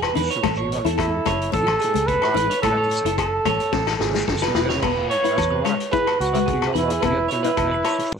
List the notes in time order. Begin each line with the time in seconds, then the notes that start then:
0.02 B4, cross-stick, low agogo
0.15 E2 D#4 B4, closed hi-hat
0.31 C#5, closed hi-hat
0.43 A1 A3 A4, kick, cross-stick, closed hi-hat, low agogo
0.57 C#5
0.72 closed hi-hat
0.85 E2 E4 A4, closed hi-hat
0.98 E4 A4, kick, cross-stick, closed hi-hat, low agogo
1.25 F#1 A3 C#5, kick, cross-stick, closed hi-hat, low agogo
1.41 closed hi-hat
1.52 A1 A4, muted nylon-string guitar stroke, kick, closed hi-hat
1.67 cross-stick, low agogo
1.80 G#4, closed hi-hat
1.94 C#2 A3, closed hi-hat
2.07 A4 B4, kick, closed hi-hat
2.22 B4, cross-stick, low agogo
2.34 A1 E4 B4, closed hi-hat
2.50 C#5, closed hi-hat
2.62 A2 A4, muted nylon-string guitar stroke, kick, cross-stick, closed hi-hat, low agogo
2.77 C#5
2.91 closed hi-hat
3.05 F#1 E4 A4, closed hi-hat
3.18 A4, kick, cross-stick, closed hi-hat, low agogo
3.45 A1 A3 C#5, kick, cross-stick, closed hi-hat, low agogo
3.60 closed hi-hat
3.73 A1 C#4 A4, kick, snare
3.87 snare, low agogo
4.00 G#1 G#4, snare
4.14 A3, snare
4.27 F#1 A4, kick, snare
4.42 B4, snare, low agogo
4.54 E1 E4 B4, snare
4.69 C#5, snare
4.82 E1 B3 B4, kick, cross-stick, crash, low agogo
5.10 C#5, closed hi-hat
5.24 E4 B4, closed hi-hat
5.38 E2, kick, cross-stick, closed hi-hat, low agogo
5.51 B4
5.65 G#3 C#5, cross-stick, closed hi-hat, low agogo
5.80 closed hi-hat
5.92 E4 G#4 B4, kick, closed hi-hat
6.06 B4, cross-stick, low agogo
6.20 C#2 F#4, closed hi-hat
6.34 G#3 B4, closed hi-hat
6.46 G#4, kick, closed hi-hat
6.62 cross-stick, low agogo
6.74 E2 D#4 E4 B4, closed hi-hat
6.88 G#4, closed hi-hat
7.01 E1 B3 E4 B4, kick, cross-stick, closed hi-hat, low agogo
7.28 C#5, closed hi-hat
7.32 E4
7.43 E4 B4, closed hi-hat
7.57 E1, kick, cross-stick, closed hi-hat, low agogo
7.72 B4
7.84 C#5, cross-stick, closed hi-hat, low agogo
7.99 closed hi-hat